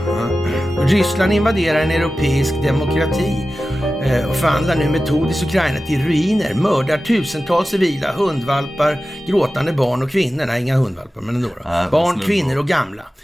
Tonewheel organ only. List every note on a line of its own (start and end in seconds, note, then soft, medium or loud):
0.00 1.22 C3 medium
0.00 1.22 F3 soft
0.00 1.22 G#3 medium
0.00 1.22 F4 medium
1.23 3.09 D#3 medium
1.23 5.18 G3 soft
1.23 3.09 A#3 soft
1.23 5.18 G4 medium
3.11 5.20 D#3 medium
3.11 5.20 C4 soft
5.21 9.73 D#3 medium
5.21 9.73 G3 soft
5.21 9.73 A#3 soft
5.21 9.73 G4 medium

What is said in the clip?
Ja. Ryssland invaderar en europeisk demokrati. Eh, och förvandlar nu metodiskt Ukraina till ruiner, mördar tusentals civila, hundvalpar, gråtande barn och kvinnor. Nej, inga hundvalpar, men ändå. Då. Nej, barn, kvinnor och gamla.